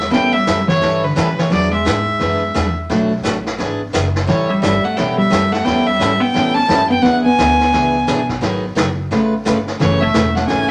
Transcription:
Already playing: upright bass E2, hollow-body jazz guitar G#3, fiddle E5
0.00 snare
0.10 steel-string acoustic guitar E3 G3 C#4 E4 A4, hollow-body jazz guitar B3, fiddle G5, brush sweep, snare
0.33 hollow-body jazz guitar G3, fiddle E5
0.47 upright bass F#2, steel-string acoustic guitar E3 G3 C#4 E4 A4, snare, hi-hat pedal
0.68 hollow-body jazz guitar E3, fiddle C#5, snare
0.81 upright bass G2, steel-string acoustic guitar E3 G3 C#4 E4 A4, brush sweep, snare
1.03 hollow-body jazz guitar D3, fiddle B4
1.16 upright bass A2, steel-string acoustic guitar E3 G3 C#4 E4 A4, hollow-body jazz guitar E3, fiddle B4, snare, hi-hat pedal
1.39 hollow-body jazz guitar E3, fiddle C#5, snare
1.50 upright bass E2, steel-string acoustic guitar E3 B3 D4 G#4, hollow-body jazz guitar F#3, fiddle D5, brush sweep, snare
1.73 hollow-body jazz guitar G#3, fiddle E5
1.85 upright bass G#2, steel-string acoustic guitar E3 B3 D4 G#4, snare, hi-hat pedal
2.19 upright bass F#2, steel-string acoustic guitar E3 B3 D4 G#4, brush sweep, snare
2.54 upright bass E2, steel-string acoustic guitar E3 B3 D4 G#4, snare, hi-hat pedal
2.90 upright bass B1, steel-string acoustic guitar B2 F#3 A3 D4 F#4, brush sweep, snare
3.23 upright bass A1, steel-string acoustic guitar B2 F#3 A3 D4 F#4, snare, hi-hat pedal
3.46 snare
3.58 upright bass G#1, steel-string acoustic guitar E3 B3 D4 G#4, brush sweep, snare
3.93 upright bass F#1, steel-string acoustic guitar E3 B3 D4 G#4, snare, hi-hat pedal
4.16 snare
4.27 upright bass A1, steel-string acoustic guitar E3 G3 C#4 E4 A4, hollow-body jazz guitar E3, fiddle C#5, brush sweep, snare
4.50 hollow-body jazz guitar G3, fiddle E5
4.62 upright bass G1, steel-string acoustic guitar E3 G3 C#4 E4 A4, hollow-body jazz guitar G3, fiddle E5, snare, hi-hat pedal
4.84 hollow-body jazz guitar A3, fiddle F#5, muted upright bass stroke
4.97 upright bass B1, steel-string acoustic guitar E3 G3 C#4 E4 A4, hollow-body jazz guitar B3, fiddle G5, brush sweep, snare
5.18 hollow-body jazz guitar G3, fiddle E5
5.30 upright bass F#2, steel-string acoustic guitar E3 G3 C#4 E4 A4, snare, hi-hat pedal
5.52 hollow-body jazz guitar A3, fiddle F#5, snare
5.65 upright bass E2, steel-string acoustic guitar E3 G3 C#4 E4 A4, hollow-body jazz guitar B3, fiddle G5, brush sweep, snare
5.85 hollow-body jazz guitar G3, fiddle E5
5.99 upright bass G#2, steel-string acoustic guitar E3 G3 C#4 E4 A4, snare, hi-hat pedal
6.20 hollow-body jazz guitar B3, fiddle G5
6.34 upright bass A2, steel-string acoustic guitar E3 G3 C#4 E4 A4, brush sweep, snare
6.55 hollow-body jazz guitar C#4, fiddle A5
6.68 upright bass F#2, steel-string acoustic guitar E3 G3 C#4 E4 A4, snare, hi-hat pedal
6.89 hollow-body jazz guitar B3, fiddle G5
7.02 upright bass E2, steel-string acoustic guitar E3 B3 D4 G#4, hollow-body jazz guitar B3, fiddle F#5, brush sweep, snare
7.24 hollow-body jazz guitar B3, fiddle G#5
7.38 upright bass D2, steel-string acoustic guitar E3 B3 D4 G#4, snare, hi-hat pedal
7.61 snare
7.73 upright bass C#2, steel-string acoustic guitar E3 B3 D4 G#4, brush sweep, snare
8.07 upright bass B1, steel-string acoustic guitar E3 B3 D4 G#4, snare, hi-hat pedal
8.29 kick, snare
8.41 upright bass G#1, steel-string acoustic guitar D#3 F#3 B3 D#4 G#4, brush sweep, snare
8.75 upright bass F#1, steel-string acoustic guitar D#3 F#3 B3 D#4 G#4, snare, hi-hat pedal
9.11 upright bass A1, steel-string acoustic guitar C#3 A3 B3 F4 B4, brush sweep, snare
9.45 upright bass G1, steel-string acoustic guitar C#3 A3 B3 F4 B4, snare, hi-hat pedal
9.68 snare
9.79 upright bass F#1, steel-string acoustic guitar C#3 E3 A3 C#4 F#4, hollow-body jazz guitar E3, fiddle C#5, brush sweep, snare
10.01 hollow-body jazz guitar A3, fiddle E5
10.14 upright bass E1, steel-string acoustic guitar C#3 E3 A3 C#4 F#4, snare, hi-hat pedal
10.35 hollow-body jazz guitar A3, fiddle F#5, snare
10.48 upright bass G#1, steel-string acoustic guitar C#3 E3 A3 C#4 F#4, hollow-body jazz guitar C#4, fiddle G#5, brush sweep, snare

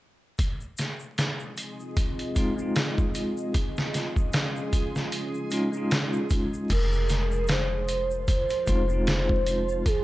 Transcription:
0.38 synth texture G#3 G#4, ambient pad C4 F4 G#4 D#5, kick, closed hi-hat, shaker
0.61 shaker
0.78 snare, closed hi-hat, shaker
1.00 shaker
1.18 snare, closed hi-hat, shaker
1.40 shaker
1.57 closed hi-hat, shaker
1.80 shaker
1.97 kick, closed hi-hat, shaker
2.19 closed hi-hat, shaker
2.35 tine electric piano G#3 C4 D#4 F4, kick, closed hi-hat, shaker
2.56 tine electric piano G#3 C4 D#4, shaker
2.62 tine electric piano F4
2.76 snare, closed hi-hat, shaker
2.98 kick, shaker
3.15 closed hi-hat, shaker
3.37 shaker
3.54 ambient pad C#4 F4, kick, closed hi-hat, shaker
3.77 snare, shaker
3.94 snare, closed hi-hat, shaker
4.16 kick, shaker
4.33 snare, closed hi-hat, shaker
4.56 shaker
4.73 kick, closed hi-hat, shaker
4.95 snare, shaker
5.12 closed hi-hat, shaker
5.34 shaker
5.51 tine electric piano G#3 C#4 D#4 F4, closed hi-hat, shaker
5.72 tine electric piano G#3 C#4 D#4, shaker
5.77 tine electric piano F4
5.91 snare, closed hi-hat, shaker
6.13 shaker
6.30 kick, closed hi-hat, shaker
6.54 shaker
6.69 808-style bass F1, synth texture F3 F4, soft synth lead A#4, kick, closed hi-hat, crash, shaker
6.92 shaker
7.09 snare, closed hi-hat, shaker
7.32 shaker
7.47 soft synth lead C5, snare, closed hi-hat, shaker
7.89 closed hi-hat, shaker
8.11 shaker
8.28 soft synth lead C5, kick, closed hi-hat, shaker
8.50 closed hi-hat, shaker
8.66 808-style bass F1, tine electric piano G#3 C4 D#4 F4, kick, closed hi-hat, shaker
8.88 tine electric piano G#3 C4 D#4, shaker
8.93 tine electric piano F4
9.07 soft synth lead C5, snare, closed hi-hat, shaker
9.29 kick
9.47 closed hi-hat, shaker
9.69 shaker
9.86 soft synth lead G#4, kick, closed hi-hat, shaker

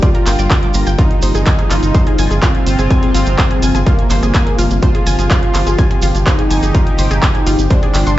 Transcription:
Already playing: synth drone G2 G3, analog synth pad D3 G3 A#3 G4
0.02 analog synth lead F4, synth arpeggio sound D5 D6, kick, closed hi-hat, shekere
0.15 synth arpeggio sound A#4 A#5, closed hi-hat
0.26 analog synth bass G1, synth arpeggio sound G5 G6, clap, open hi-hat, shekere
0.39 analog synth bass G1, synth arpeggio sound D5 D6, closed hi-hat, shekere
0.51 synth arpeggio sound D5 D6, kick, clap, closed hi-hat, shekere
0.63 synth arpeggio sound D6, closed hi-hat
0.74 analog synth bass G1, synth arpeggio sound A#5 A#6, open hi-hat, shekere
0.86 analog synth bass G1, synth arpeggio sound G5 G6, closed hi-hat, shekere
0.98 analog synth pad C3 F3 F4, analog synth lead D#4, synth arpeggio sound F4 F5, kick, closed hi-hat, shekere
1.11 closed hi-hat
1.22 analog synth bass G1, synth arpeggio sound C5 C6, open hi-hat, shekere
1.35 analog synth bass G1, synth arpeggio sound G#4 G#5, closed hi-hat, shekere
1.46 synth arpeggio sound G#5 G#6, kick, clap, closed hi-hat, shekere
1.59 synth arpeggio sound G#4 G#5, closed hi-hat
1.71 analog synth bass G1, synth arpeggio sound F4 F5, clap, open hi-hat, shekere
1.83 analog synth bass G1, closed hi-hat, shekere
1.95 synth arpeggio sound C5 C6, kick, closed hi-hat, shekere
2.07 synth arpeggio sound G#4 G#5, closed hi-hat
2.19 analog synth bass G1, synth arpeggio sound G#5 G#6, open hi-hat, shekere
2.31 analog synth bass G1, synth arpeggio sound G#4 G#5, closed hi-hat, shekere
2.43 analog synth lead C4, synth arpeggio sound F4 F5, kick, clap, closed hi-hat, shekere
2.55 closed hi-hat
2.67 analog synth bass G1, synth arpeggio sound C5 C6, open hi-hat, shekere
2.79 analog synth bass G1, synth arpeggio sound G#4 G#5, closed hi-hat, shekere
2.90 synth arpeggio sound G#5 G#6, kick, closed hi-hat, shekere
3.03 synth arpeggio sound G#4 G#5, closed hi-hat
3.14 analog synth bass G1, synth arpeggio sound F4 F5, open hi-hat, shekere
3.26 analog synth bass G1, closed hi-hat, shekere
3.38 synth arpeggio sound C5 C6, kick, clap, closed hi-hat, shekere
3.51 synth arpeggio sound G#4 G#5, closed hi-hat
3.62 analog synth bass G1, synth arpeggio sound G#5 G#6, open hi-hat, shekere
3.75 analog synth bass G1, synth arpeggio sound G#4 G#5, closed hi-hat, shekere
3.87 analog synth lead A#3, synth arpeggio sound F4 F5, kick, closed hi-hat, shekere
3.99 closed hi-hat
4.10 analog synth bass G1, synth arpeggio sound C5 C6, clap, open hi-hat, shekere
4.23 analog synth bass G1, synth arpeggio sound G#4 G#5, closed hi-hat, shekere
4.34 synth arpeggio sound G#5 G#6, kick, clap, closed hi-hat, shekere
4.47 synth arpeggio sound G#4 G#5, closed hi-hat
4.59 analog synth bass G1, synth arpeggio sound F4 F5, open hi-hat, shekere
4.71 analog synth bass G1, closed hi-hat, shekere
4.82 analog synth lead F4, analog synth pad G4, synth arpeggio sound C5 C6, kick, closed hi-hat, shekere
4.95 synth arpeggio sound G#4 G#5, closed hi-hat
5.07 analog synth bass G1, synth arpeggio sound G#5 G#6, open hi-hat, shekere
5.19 analog synth bass G1, synth arpeggio sound G#4 G#5, closed hi-hat, shekere
5.31 synth arpeggio sound F4 F5, kick, clap, closed hi-hat, shekere
5.43 closed hi-hat
5.54 analog synth bass G1, synth arpeggio sound C5 C6, clap, open hi-hat, shekere
5.67 analog synth bass G1, synth arpeggio sound G#4 G#5, closed hi-hat, shekere
5.79 synth arpeggio sound G#5 G#6, kick, closed hi-hat, shekere
5.91 synth arpeggio sound G#4 G#5, closed hi-hat
6.02 analog synth bass G1, synth arpeggio sound F4 F5, open hi-hat, shekere
6.15 analog synth bass G1, closed hi-hat, shekere
6.27 analog synth lead D#4, synth arpeggio sound C5 C6, kick, clap, closed hi-hat, shekere
6.39 synth arpeggio sound G#4 G#5, closed hi-hat
6.51 analog synth bass G1, synth arpeggio sound G#5 G#6, open hi-hat, shekere
6.63 analog synth bass G1, synth arpeggio sound G#4 G#5, closed hi-hat, shekere
6.75 synth arpeggio sound F4 F5, kick, closed hi-hat, shekere
6.87 closed hi-hat
6.98 analog synth bass G1, synth arpeggio sound C5 C6, open hi-hat, shekere
7.11 analog synth bass G1, synth arpeggio sound G#4 G#5, closed hi-hat, shekere
7.23 synth arpeggio sound G#5 G#6, kick, clap, closed hi-hat, shekere
7.35 synth arpeggio sound G#4 G#5, closed hi-hat
7.47 analog synth bass G1, synth arpeggio sound F4 F5, open hi-hat, shekere
7.59 analog synth bass G1, closed hi-hat, shekere
7.70 analog synth lead D4, synth arpeggio sound C5 C6, kick, closed hi-hat, shekere
7.83 synth arpeggio sound G#4 G#5, closed hi-hat
7.94 analog synth bass G1, synth arpeggio sound F4 F5, clap, open hi-hat, shekere
8.07 analog synth bass G1, synth arpeggio sound C6, closed hi-hat, shekere

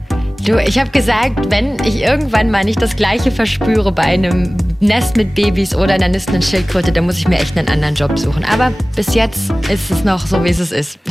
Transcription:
0.10 fingered electric bass G1, synth stab E3 B3 D4 G4, kick, closed hi-hat
0.38 fingered electric bass G2, closed hi-hat
0.53 synth stab E3 B3 D4 G4, kick
0.67 fingered electric bass G1, finger snap, closed hi-hat
0.95 fingered electric bass G2, synth stab E3 B3 D4 G4, kick, closed hi-hat
1.23 fingered electric bass G1, closed hi-hat
1.37 synth stab E3 B3 D4 G4
1.51 fingered electric bass G2, kick, closed hi-hat
1.79 fingered electric bass G1, synth stab E3 B3 D4 G4, finger snap, closed hi-hat
2.07 fingered electric bass G1, closed hi-hat
2.21 closed hi-hat
2.35 fingered electric bass F#1, synth stab E3 A#3 C#4 F#4, kick, closed hi-hat
2.63 fingered electric bass F#2, closed hi-hat
2.77 synth stab E3 A#3 C#4 F#4, kick
2.91 fingered electric bass F#1, finger snap, closed hi-hat
3.19 fingered electric bass F#2, synth stab E3 A#3 C#4 F#4, kick, closed hi-hat
3.47 fingered electric bass F#1, closed hi-hat
3.61 synth stab E3 A#3 C#4 F#4
3.75 fingered electric bass F#2, kick, closed hi-hat
4.03 fingered electric bass F#1, synth stab E3 A#3 C#4 F#4, finger snap, closed hi-hat
4.31 fingered electric bass F#1, synth stab D3 A3 C#4 F#4, kick, closed hi-hat
4.45 closed hi-hat
4.59 kick, closed hi-hat
4.87 fingered electric bass F#2, closed hi-hat
5.01 synth stab D3 A3 C#4 F#4, kick
5.15 fingered electric bass F#1, finger snap, closed hi-hat
5.43 fingered electric bass F#2, synth stab D3 A3 C#4 F#4, kick, closed hi-hat
5.72 fingered electric bass F#1, kick, closed hi-hat
5.85 synth stab D3 A3 C#4 F#4
5.99 fingered electric bass F#2, kick, closed hi-hat
6.13 closed hi-hat
6.27 fingered electric bass F#1, synth stab D3 A3 C#4 F#4, snare, closed hi-hat
6.42 snare
6.56 fingered electric bass G1, snare, closed hi-hat
6.70 snare, closed hi-hat
6.83 fingered electric bass F#1, synth stab E3 A3 C#4 F#4, kick, closed hi-hat
7.11 fingered electric bass F#2, closed hi-hat
7.25 synth stab E3 A3 C#4 F#4, kick
7.39 fingered electric bass F#1, snare, clap, closed hi-hat
7.67 fingered electric bass F#2, synth stab E3 A3 C#4 F#4, kick, closed hi-hat
7.96 fingered electric bass F#1, closed hi-hat
8.09 synth stab E3 A3 C#4 E4
8.24 fingered electric bass F#2, kick, closed hi-hat
8.52 fingered electric bass F#1, synth stab E3 A3 C#4 A4, snare, clap, closed hi-hat
8.80 fingered electric bass G#1, kick, closed hi-hat
8.94 closed hi-hat
9.07 fingered electric bass G1, synth stab E3 B3 D4 G4, kick, closed hi-hat
9.36 fingered electric bass G2, closed hi-hat
9.50 synth stab E3 B3 D4 E4, kick
9.64 fingered electric bass G1, snare, clap, closed hi-hat
9.92 fingered electric bass G2, synth stab E3 B3 D4 E4, kick, closed hi-hat
10.20 fingered electric bass G1, closed hi-hat
10.33 synth stab E3 B3 D4 G4
10.48 fingered electric bass G2, kick, closed hi-hat

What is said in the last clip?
Du, ich habe gesagt, wenn ich irgendwann mal nicht das Gleiche verspüre bei einem Nest mit Babys oder einer nistenden Schildkröte, dann muss ich mir echt einen anderen Job suchen. Aber bis jetzt ist es noch so, wie es ist.